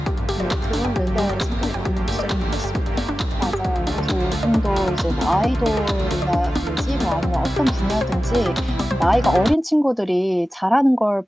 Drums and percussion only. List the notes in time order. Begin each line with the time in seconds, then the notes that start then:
0.06 kick, closed hi-hat
0.17 closed hi-hat
0.29 open hi-hat
0.40 closed hi-hat
0.51 kick, clap, closed hi-hat
0.62 closed hi-hat
0.73 open hi-hat
0.85 closed hi-hat
0.96 kick, closed hi-hat
1.07 closed hi-hat
1.18 open hi-hat
1.29 closed hi-hat
1.41 kick, clap, closed hi-hat
1.52 closed hi-hat, high conga
1.63 open hi-hat, high conga
1.74 closed hi-hat
1.85 kick, closed hi-hat
1.97 closed hi-hat
2.08 open hi-hat
2.19 closed hi-hat
2.30 kick, clap, closed hi-hat
2.41 closed hi-hat
2.53 open hi-hat
2.64 closed hi-hat
2.75 kick, closed hi-hat
2.86 closed hi-hat
2.97 open hi-hat, high conga
3.09 closed hi-hat
3.20 kick, clap, closed hi-hat
3.31 closed hi-hat
3.42 open hi-hat, high conga
3.64 kick, closed hi-hat
3.76 closed hi-hat
3.87 open hi-hat
3.98 closed hi-hat
4.09 kick, clap, closed hi-hat
4.20 closed hi-hat
4.32 open hi-hat
4.43 closed hi-hat
4.54 kick, closed hi-hat
4.65 closed hi-hat
4.76 open hi-hat
4.88 closed hi-hat
4.99 kick, clap, closed hi-hat
5.10 closed hi-hat, high conga
5.21 open hi-hat, high conga
5.32 closed hi-hat
5.44 kick, closed hi-hat
5.55 closed hi-hat
5.66 open hi-hat
5.77 closed hi-hat
5.88 kick, clap, closed hi-hat
6.00 closed hi-hat
6.11 open hi-hat
6.22 closed hi-hat
6.33 kick, closed hi-hat
6.44 closed hi-hat
6.55 open hi-hat, high conga
6.67 closed hi-hat
6.78 kick, clap, closed hi-hat
6.89 closed hi-hat
7.00 open hi-hat, high conga
7.12 closed hi-hat
7.23 kick, closed hi-hat
7.34 closed hi-hat
7.45 open hi-hat
7.56 closed hi-hat
7.67 kick, clap, closed hi-hat
7.79 closed hi-hat
7.90 open hi-hat
8.01 closed hi-hat
8.12 kick, closed hi-hat
8.23 closed hi-hat
8.35 open hi-hat
8.46 closed hi-hat
8.57 kick, clap, closed hi-hat
8.68 closed hi-hat, high conga
8.79 open hi-hat, high conga
8.91 closed hi-hat
9.02 kick, closed hi-hat
9.13 closed hi-hat, high conga
9.24 open hi-hat
9.35 closed hi-hat
9.47 kick, clap, closed hi-hat